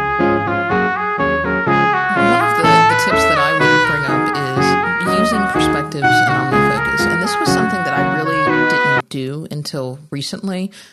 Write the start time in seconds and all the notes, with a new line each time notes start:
Already playing: G#4
0.19 G#1 F3 G#3 C#4 F4
0.46 F3 G#3 C#4 F4
0.70 F#2 F#3 A#3 C#4 F#4 G#4
0.97 G#4
1.18 D#2 F#3 A#3 C#4 G#4 C#5
1.44 F#3 A#3 C#4 G#4 A#4
1.66 C#2 C#3 F3 G#3 C#4 F4 G#4
1.94 F#4
2.16 A#1 F3 G#3 C#4 F4
2.41 G#4
2.63 A1 A2 E3 A3 C#4 E4 A4
2.90 B4
3.11 E2 A3 C#4 E4 A4 E5
3.38 C#5
3.60 B1 B2 D#3 B3 D#4 F#4 B4
3.85 A#4
4.08 F#2 D#3 B3 D#4 F#4 G#4
4.34 F#4
4.56 F#1 F#2 C#3 F#3 A#3 C#4 F#4 G#4
4.84 A#4
5.06 D2 F#3 A#3 C#4 F#4 D#5
5.33 F#3 A#3 C#4 F#4
5.55 D#2 D#3 A#3 D#4 F#4 G#4
6.02 A#1 D#3 A#3 D#4 F#4 F#5
6.28 D#3 A#3 D#4 F#4
6.51 C#2 C#3 G#3 B3 F4 G#4
6.78 A#4
6.99 F2 G#3 B3 F4 G#4
7.25 G#4
7.46 F#2 C#3 F#3 A#3 C#4 F#4
7.95 C#2 F#3 A#3 C#4 F#4
8.25 C#5
8.46 B2 D#3 B3 D#4 F#4 B4 D#5
8.96 D#3 B3 D#4 F#4